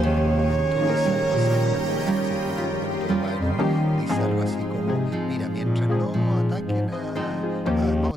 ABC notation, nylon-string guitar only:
X:1
M:4/4
L:1/8
Q:"Swing 16ths" 1/4=59
K:Ab
V:1 name="Nylon-string guitar"
E,2 G, D [G,DF] F [G,DF] G, | [A,,E] C [F,CE]2 F,2 [F,CE] E, |]